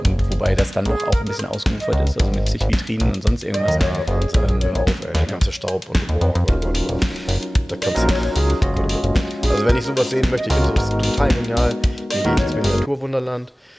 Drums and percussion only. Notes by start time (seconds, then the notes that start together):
0.05 kick, closed hi-hat
0.19 kick, closed hi-hat
0.32 closed hi-hat
0.46 closed hi-hat
0.58 kick, snare, closed hi-hat
0.73 closed hi-hat
0.85 closed hi-hat
1.00 closed hi-hat
1.12 kick, closed hi-hat
1.27 closed hi-hat
1.39 cross-stick, closed hi-hat
1.53 closed hi-hat
1.66 kick, cross-stick, snare, closed hi-hat
1.80 closed hi-hat
1.93 closed hi-hat
2.07 closed hi-hat
2.20 kick, closed hi-hat
2.34 closed hi-hat
2.46 closed hi-hat
2.61 closed hi-hat
2.73 kick, snare, closed hi-hat
2.87 closed hi-hat
3.00 closed hi-hat
3.14 closed hi-hat
3.27 kick, closed hi-hat
3.41 closed hi-hat
3.54 cross-stick, closed hi-hat
3.68 closed hi-hat
3.81 kick, cross-stick, snare, closed hi-hat
3.95 closed hi-hat
4.08 closed hi-hat
4.22 closed hi-hat
4.34 kick, closed hi-hat
4.48 kick, closed hi-hat
4.61 closed hi-hat
4.75 closed hi-hat
4.87 kick, snare, closed hi-hat
5.02 closed hi-hat
5.15 snare, closed hi-hat
5.29 closed hi-hat
5.41 kick, closed hi-hat
5.55 closed hi-hat
5.68 cross-stick, closed hi-hat
5.82 closed hi-hat
5.95 kick, cross-stick, snare, closed hi-hat
6.09 closed hi-hat
6.21 closed hi-hat
6.35 closed hi-hat
6.48 kick, closed hi-hat
6.62 closed hi-hat
6.75 open hi-hat
6.89 closed hi-hat
7.02 kick, snare, closed hi-hat
7.16 closed hi-hat
7.29 open hi-hat
7.43 closed hi-hat
7.55 kick, closed hi-hat
7.69 closed hi-hat
7.82 cross-stick, open hi-hat
7.96 closed hi-hat
8.09 kick, cross-stick, snare, closed hi-hat
8.23 closed hi-hat
8.36 open hi-hat
8.50 closed hi-hat
8.62 kick, closed hi-hat
8.77 kick, closed hi-hat
8.89 open hi-hat
9.04 closed hi-hat
9.16 kick, snare, closed hi-hat
9.31 closed hi-hat
9.43 open hi-hat
9.57 closed hi-hat
9.69 kick, closed hi-hat
9.84 closed hi-hat
9.97 cross-stick, open hi-hat
10.11 closed hi-hat
10.23 kick, cross-stick, snare, closed hi-hat
10.38 closed hi-hat
10.50 open hi-hat
10.64 closed hi-hat
10.76 kick, closed hi-hat
10.91 closed hi-hat
11.03 open hi-hat
11.18 closed hi-hat
11.30 kick, snare, closed hi-hat
11.44 closed hi-hat
11.57 open hi-hat
11.71 closed hi-hat
11.84 kick, closed hi-hat
11.98 closed hi-hat
12.10 cross-stick, open hi-hat
12.25 closed hi-hat
12.37 kick, cross-stick, snare, closed hi-hat
12.52 closed hi-hat
12.64 open hi-hat
12.78 closed hi-hat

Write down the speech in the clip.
Und wobei das dann doch auch ein bisschen ausgeufert ist, also mit zig Vitrinen und sonst irgendwas. Ja, Wahnsinn. Ähm, Hör auf, ey. Der ganze Staub und boah, Gott, oh Gott, oh Gott. Da kannst du. pff, Gott, oh Gott, oh Gott. Also wenn ich sowas sehen möchte, ich finde sowas total genial, dann gehe ich ins Miniaturwunderland.